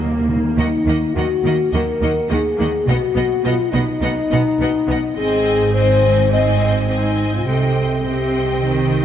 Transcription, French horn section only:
0.56 1.11 D#4 medium
1.13 1.72 F#4 medium
1.72 2.30 A#4 medium
2.31 2.87 G#4 medium
2.87 3.45 F#4 medium
3.45 3.74 F4 medium
3.70 5.15 D#4 medium
5.17 5.73 G#4 medium
5.74 6.30 C5 medium
6.32 6.73 D#5 medium
6.89 7.31 D#4 medium
7.34 7.47 F4 medium
7.47 8.04 A4 medium
8.05 9.05 G4 medium

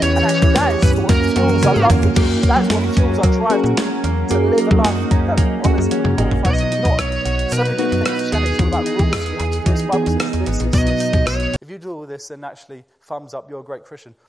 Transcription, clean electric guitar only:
0.00 1.15 E3 medium
0.00 0.28 C#4 medium
0.29 0.82 C#4 medium
0.56 1.09 B3 medium
0.83 1.62 C#4 medium
1.09 1.89 A#3 medium
1.36 2.70 F#4 medium
1.63 2.96 C#4 medium
1.90 2.16 A#3 medium
2.16 2.42 A#3 medium
2.43 3.23 A#3 medium
2.70 2.84 E4 medium
2.84 3.50 F#4 medium
2.97 3.76 C#4 medium
3.24 4.03 A#3 medium
3.51 4.84 F#4 medium
3.77 5.10 C#4 medium
4.04 4.30 A#3 medium
4.31 4.57 A#3 medium
4.58 5.37 A#3 medium
4.84 5.64 F#4 medium
5.11 5.90 C#4 medium
5.38 6.17 A#3 medium
5.65 7.25 F#4 medium
5.91 6.50 C#4 medium
6.18 6.50 A#3 medium
6.45 8.59 F#3 medium
6.72 7.52 D#4 medium
6.98 8.32 B3 soft
7.25 7.78 F#4 medium
7.52 8.06 D#4 medium
7.79 8.64 F#4 medium
8.06 8.86 D#4 medium
8.33 9.12 B3 medium
8.59 10.73 E3 medium
8.86 9.66 D#4 medium
9.13 10.47 B3 medium
9.40 9.92 G#4 medium
9.67 10.20 D#4 medium
9.93 10.79 G#4 medium
10.20 11.00 D#4 medium
10.47 11.27 B3 medium
10.74 11.56 F#3 medium
11.00 11.56 D#4 medium
11.27 11.56 B3 medium

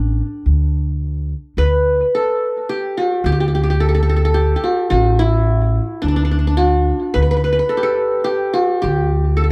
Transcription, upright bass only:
0.00 0.20 A1 medium
0.46 1.32 D2 medium
1.57 2.00 D2 medium
3.24 4.54 D2 medium
4.91 5.78 A1 medium
6.04 6.91 D2 medium
7.16 7.59 D2 medium
8.84 9.52 D2 medium

